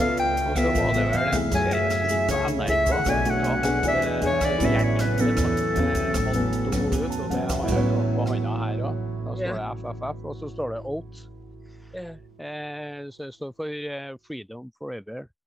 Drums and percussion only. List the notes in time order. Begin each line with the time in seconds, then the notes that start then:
0.17 closed hi-hat, shaker
0.37 closed hi-hat
0.56 kick, cross-stick, closed hi-hat, shaker
0.75 kick, closed hi-hat, shaker
0.94 closed hi-hat, shaker
1.13 closed hi-hat
1.33 kick, cross-stick, closed hi-hat, shaker
1.52 kick, closed hi-hat, shaker
1.71 closed hi-hat, shaker
1.90 cross-stick, closed hi-hat, shaker
2.09 closed hi-hat, shaker
2.29 kick, cross-stick, closed hi-hat, shaker
2.48 closed hi-hat, shaker
2.67 closed hi-hat, shaker
2.86 kick, closed hi-hat, shaker
3.05 kick, cross-stick, closed hi-hat, shaker
3.25 closed hi-hat, shaker
3.44 closed hi-hat
3.63 cross-stick, closed hi-hat, shaker
3.83 kick, closed hi-hat, shaker
4.02 closed hi-hat, shaker
4.22 closed hi-hat
4.41 kick, cross-stick, closed hi-hat, shaker
4.60 kick, closed hi-hat, shaker
4.79 closed hi-hat, shaker
4.99 cross-stick, closed hi-hat
5.18 closed hi-hat, shaker
5.37 kick, cross-stick, closed hi-hat, shaker
5.57 closed hi-hat, shaker
5.76 closed hi-hat
5.95 kick, closed hi-hat, shaker
6.14 kick, cross-stick, closed hi-hat, shaker
6.33 closed hi-hat, shaker
6.53 closed hi-hat
6.72 kick, cross-stick, closed hi-hat, shaker
6.92 kick, closed hi-hat, shaker
7.11 closed hi-hat, shaker
7.31 closed hi-hat
7.49 kick, cross-stick, closed hi-hat, shaker
7.68 kick, crash, shaker
8.26 cross-stick